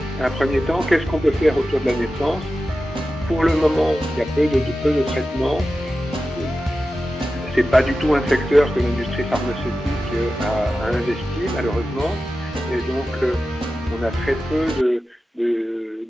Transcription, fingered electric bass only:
0.01 0.22 G1 medium
0.27 0.49 G1 medium
0.54 0.75 G1 medium
0.81 1.02 G1 medium
1.07 1.29 G1 medium
1.34 1.56 G1 medium
1.61 1.83 G1 medium
1.88 2.09 G1 medium
2.15 2.36 F1 medium
2.43 2.64 G1 medium
2.69 2.90 G1 medium
2.97 3.17 D2 medium
3.22 3.50 G1 medium
3.48 3.65 D#2 loud
3.74 3.91 D#2 medium
4.00 4.18 D#2 medium
4.28 4.45 D#2 medium
4.54 4.71 A#2 medium
4.84 5.00 D#2 medium
5.08 5.25 D#2 medium
5.36 5.52 C2 loud
5.60 5.77 F1 loud
5.89 6.06 C2 medium
6.14 6.31 F1 medium
6.40 6.57 F1 medium
6.66 6.84 C2 medium
6.95 7.12 F1 medium
7.21 7.38 C2 medium
7.47 7.64 F1 loud
7.74 7.91 G1 loud
8.01 8.18 G1 medium
8.27 8.44 G1 medium
8.53 8.71 G1 medium
8.80 8.97 D2 medium
9.06 9.24 G1 medium
9.34 9.51 G1 medium
9.60 9.77 F1 medium
9.86 10.04 G1 medium
10.14 10.31 D2 medium
10.40 10.58 G1 medium
10.66 10.84 G1 medium
10.92 11.10 D2 medium
11.21 11.38 G1 medium
11.47 11.64 D2 loud
11.73 11.91 D2 medium
12.01 12.22 D#2 medium
12.27 12.49 D#2 medium
12.54 12.76 D#2 medium
12.81 13.02 D#2 medium
13.06 13.28 D#2 medium
13.34 13.56 D#2 medium
13.61 13.83 D#2 medium
13.87 14.09 D#2 medium
14.14 14.36 F1 loud
14.40 14.62 F1 medium
14.68 14.81 F1 medium

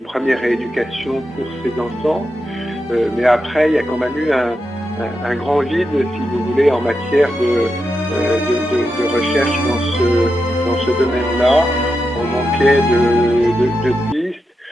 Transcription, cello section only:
0.16 0.71 A3 medium
0.74 1.32 G3 medium
1.31 1.88 B3 medium
1.86 2.43 A3 medium
2.42 3.50 G3 medium
3.50 4.59 B3 medium
4.58 5.12 G#3 medium
5.12 5.64 F#3 medium
5.65 6.71 A3 medium
6.70 7.25 B3 medium
7.25 7.79 C#4 medium
7.79 8.85 D#4 loud
8.85 9.94 D4 loud
9.94 11.02 C4 loud
11.04 12.17 B3 loud
12.17 13.40 G#3 loud
13.40 14.12 A3 medium

